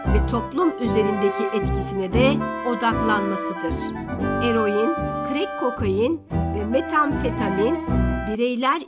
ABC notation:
X:1
M:4/4
L:1/16
Q:1/4=116
K:G
V:1 name="Bandoneon"
[cf]2 [Bd]2 [ce]2 [Bd]2 [ce]4 z4 | z2 [ce]4 [Bd]4- [Bd] [gb]2 [gb] [fa] [df] | [dg]12 z4 | [K:Em] z2 [df] [eg]3 [fa]2 [gb]2 [eg]2 [eg]4 |]
V:2 name="Cello"
E4 G12 | E16 | D12- D2 z2 | [K:Em] E16 |]
V:3 name="String section"
[CEG]2 z4 [CEG]2 z4 [CEG]2 z2 | [CDF]2 z4 [CDF]2 z4 [CDF]2 z2 | [B,DG]2 z4 [B,DG]2 z4 [B,DG]2 z2 | [K:Em] [B,EG]2 z4 [B,EG]2 [B,EG]2 z2 [B,EG]2 z2 |]
V:4 name="Grand piano" clef=bass
[C,,C,E,G,CG]2 z4 [G,,,G,,E,G,CG]2 z4 [C,,C,E,G,CG]2 z2 | [D,,D,A,CF]2 z4 [A,,,A,,D,A,CF]2 z4 [D,,D,A,CF]2 z/2 E,,/2 =F,,/2 ^F,,/2 | [G,,,G,,D,G,B,G]2 z4 [D,,D,G,B,G]2 z4 [G,,,G,,D,G,B,G]2 z2 | [K:Em] [E,,E,G,B,G]2 z4 [B,,,B,,E,G,B,G]2 [E,,E,G,B,G]2 z2 [B,,,B,,E,G,B,G]2 z2 |]
V:5 name="Double bass" clef=bass
C,,2 z4 G,,,2 z4 C,,2 z2 | D,,2 z4 A,,,2 z4 D,,2 =F,,,2 | G,,,2 z4 D,,2 z4 G,,,2 z2 | [K:Em] E,,2 z4 B,,,2 E,,2 z2 B,,,2 z2 |]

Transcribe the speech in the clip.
ve toplum üzerindeki etkisine de odaklanmasıdır. Eroin, crack kokain ve metamfetamin bireyler